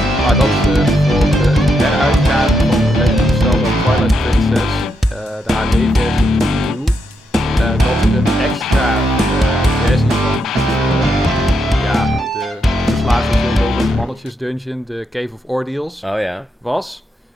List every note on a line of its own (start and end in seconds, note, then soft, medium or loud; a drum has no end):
0.00 0.10 G1 loud
0.00 0.17 C3 loud
0.00 0.17 G3 loud
0.00 0.17 C4 loud
0.00 0.20 E5 loud
0.18 0.42 C2 loud
0.18 0.29 C3 loud
0.18 0.29 G3 loud
0.18 0.29 C4 medium
0.18 0.42 D5 loud
0.29 0.40 C3 medium
0.29 0.40 G3 medium
0.29 kick medium
0.40 0.55 G1 loud
0.40 0.63 G2 medium
0.40 0.63 D3 loud
0.40 0.63 G3 medium
0.40 0.89 E5 loud
0.40 kick loud
0.40 crash medium
0.64 0.79 G1 medium
0.64 0.74 G2 medium
0.64 0.74 D3 medium
0.64 kick medium
0.76 0.86 G2 medium
0.76 0.86 D3 medium
0.76 kick medium
0.86 1.02 G1 loud
0.86 1.08 G2 medium
0.86 1.08 D3 loud
0.86 1.07 D5 loud
0.86 snare loud
0.86 crash medium
1.08 1.25 G1 medium
1.08 1.20 G2 medium
1.08 1.20 D3 medium
1.08 1.32 D5 loud
1.21 1.32 G2 medium
1.21 1.32 D3 medium
1.21 kick medium
1.32 1.48 G1 loud
1.32 1.54 G2 medium
1.32 1.54 D3 medium
1.32 1.54 C5 medium
1.32 kick loud
1.32 crash medium
1.44 kick medium
1.54 1.71 G1 loud
1.54 1.68 G2 medium
1.54 1.67 D3 medium
1.54 1.98 D5 loud
1.54 kick medium
1.68 1.79 G2 medium
1.68 1.79 D3 medium
1.68 kick loud
1.79 1.94 D1 loud
1.79 2.01 G2 loud
1.79 2.02 D3 loud
1.79 2.02 G3 loud
1.79 snare loud
1.79 crash medium
2.01 2.17 C#2 loud
2.01 2.13 G2 medium
2.01 2.13 D3 medium
2.01 2.14 G3 loud
2.01 2.23 E5 medium
2.14 2.26 G2 medium
2.14 2.26 D3 medium
2.14 kick loud
2.24 2.40 D1 loud
2.24 2.48 D2 medium
2.24 2.48 A2 medium
2.24 2.48 D3 loud
2.24 3.15 D5 loud
2.24 kick loud
2.24 crash medium
2.49 2.63 D1 medium
2.49 2.60 D2 medium
2.49 2.59 A2 medium
2.49 kick medium
2.60 2.71 D2 medium
2.60 2.71 A2 medium
2.60 kick medium
2.72 2.87 D1 medium
2.72 2.93 D2 medium
2.72 2.93 A2 medium
2.72 snare loud
2.72 crash medium
2.95 3.10 D1 loud
2.95 3.07 D2 medium
2.95 3.06 A2 medium
3.06 3.18 D2 medium
3.06 3.19 A2 medium
3.06 kick medium
3.15 3.32 D1 loud
3.15 3.59 C5 loud
3.15 kick medium
3.15 crash medium
3.19 3.39 D2 medium
3.19 3.40 A2 loud
3.29 kick loud
3.41 3.55 D1 medium
3.41 3.53 D2 medium
3.41 3.53 A2 medium
3.41 kick medium
3.52 3.64 D2 medium
3.52 3.65 A2 medium
3.52 kick loud
3.64 3.79 A1 medium
3.64 3.87 D2 loud
3.64 3.87 A2 medium
3.64 3.87 D3 loud
3.64 snare medium
3.75 high tom medium
3.87 4.02 D1 medium
3.87 3.98 D2 loud
3.87 3.98 A2 loud
3.87 3.99 D3 loud
3.87 mid tom loud
3.98 4.11 D2 medium
3.98 4.11 A2 medium
3.98 floor tom loud
4.09 4.32 D1 medium
4.09 4.34 D2 medium
4.09 4.34 A2 medium
4.09 kick loud
4.09 crash medium
4.13 4.34 D3 loud
4.33 4.55 D1 medium
4.33 4.53 D2 medium
4.33 4.53 A2 medium
4.33 kick loud
4.33 crash medium
4.55 4.79 G1 medium
4.55 4.80 G2 loud
4.55 4.80 D3 loud
4.55 4.80 G3 loud
4.55 snare loud
4.55 crash medium
4.79 crash medium
5.03 kick loud
5.03 crash medium
5.26 crash medium
5.49 5.71 D1 loud
5.49 5.71 D2 loud
5.49 5.71 A2 loud
5.49 5.72 D3 loud
5.49 snare loud
5.49 crash loud
5.72 5.94 D1 medium
5.72 5.91 D2 medium
5.72 5.91 A2 medium
5.72 kick loud
5.72 crash medium
5.95 6.17 D1 medium
5.95 6.18 D2 loud
5.95 6.18 A2 medium
5.95 6.18 D3 loud
5.95 kick loud
5.95 crash loud
6.18 6.40 D1 medium
6.18 6.37 D2 medium
6.18 6.38 A2 medium
6.18 kick medium
6.18 crash medium
6.40 6.63 G1 loud
6.40 6.64 G2 loud
6.40 6.64 D3 loud
6.40 6.65 G3 loud
6.40 snare loud
6.40 crash medium
6.64 crash medium
6.88 kick loud
6.88 crash medium
7.11 crash medium
7.34 7.56 D1 loud
7.34 7.57 D2 medium
7.34 7.57 A2 loud
7.34 7.57 D3 loud
7.34 snare loud
7.34 crash medium
7.57 7.79 D1 medium
7.57 7.76 D2 medium
7.57 7.76 A2 medium
7.57 kick loud
7.57 crash medium
7.80 8.02 D1 loud
7.80 8.02 D2 medium
7.80 8.02 A2 medium
7.80 8.03 D3 loud
7.80 kick loud
7.80 crash medium
8.03 8.25 D1 medium
8.03 8.22 D2 medium
8.03 8.22 A2 medium
8.03 kick loud
8.03 crash medium
8.26 8.48 G1 medium
8.26 8.48 G2 loud
8.26 8.49 D3 loud
8.26 8.49 G3 loud
8.26 snare loud
8.26 crash medium
8.50 crash medium
8.72 9.16 C2 loud
8.72 9.18 C3 loud
8.72 9.19 G3 loud
8.72 9.19 C4 loud
8.72 kick loud
8.72 crash medium
8.96 crash medium
9.19 9.40 G1 loud
9.19 9.41 G2 loud
9.19 9.41 D3 loud
9.19 9.42 G3 loud
9.19 snare loud
9.19 crash loud
9.42 9.63 F1 loud
9.42 9.64 F2 medium
9.42 9.65 C3 medium
9.42 9.65 F3 loud
9.42 kick loud
9.42 crash medium
9.64 9.86 D1 medium
9.64 9.87 D2 loud
9.64 9.87 A2 loud
9.64 9.88 D3 loud
9.64 kick loud
9.64 crash loud
9.88 10.09 D1 medium
9.88 10.07 D2 medium
9.88 10.07 A2 medium
9.88 kick loud
9.88 crash medium
10.10 10.33 G1 loud
10.10 10.34 G2 medium
10.10 10.34 D3 loud
10.10 10.34 G3 loud
10.10 snare loud
10.10 crash medium
10.34 crash medium
10.56 11.00 C2 medium
10.56 11.02 C3 medium
10.56 11.02 G3 loud
10.56 11.03 C4 loud
10.56 snare medium
10.68 snare medium
10.91 high tom medium
11.02 11.24 G1 loud
11.02 11.25 G2 loud
11.02 11.26 D3 loud
11.02 11.26 G3 loud
11.02 11.26 F5 medium
11.02 mid tom medium
11.25 11.48 F1 loud
11.25 11.49 F2 medium
11.25 11.49 C3 loud
11.25 11.49 F3 loud
11.25 11.72 E5 medium
11.25 floor tom loud
11.36 floor tom loud
11.48 11.70 D1 medium
11.48 11.71 D2 medium
11.48 11.72 A2 loud
11.48 11.72 D3 loud
11.48 kick loud
11.48 china medium
11.72 11.94 C2 medium
11.72 11.94 C3 medium
11.72 11.95 G3 medium
11.72 11.95 C4 medium
11.72 11.96 F5 loud
11.72 kick loud
11.94 12.17 D1 medium
11.94 12.14 D2 medium
11.94 12.14 A2 medium
11.94 12.19 G5 medium
11.94 snare loud
11.94 china medium
12.19 12.43 A5 medium
12.40 12.48 F5 medium
12.40 china medium
12.64 12.86 F1 medium
12.64 12.87 F2 loud
12.64 12.87 C3 medium
12.64 12.87 F3 loud
12.64 13.12 E5 loud
12.64 kick loud
12.87 13.09 D1 medium
12.87 13.06 D2 medium
12.87 13.06 A2 medium
12.87 snare loud
12.87 china medium
13.10 13.32 D1 loud
13.10 13.31 D2 medium
13.10 13.32 A2 medium
13.10 13.33 D3 loud
13.10 13.54 D5 medium
13.10 kick loud
13.33 13.55 D1 medium
13.33 13.56 D2 medium
13.33 13.56 A2 medium
13.33 13.56 D3 loud
13.33 kick loud
13.33 china medium
13.56 13.78 C2 medium
13.56 13.79 C3 medium
13.56 13.80 G3 medium
13.56 13.80 C4 medium
13.56 kick loud
13.79 14.01 D1 medium
13.79 13.98 D2 medium
13.79 13.99 A2 medium
13.79 snare loud
13.79 china medium
14.26 china medium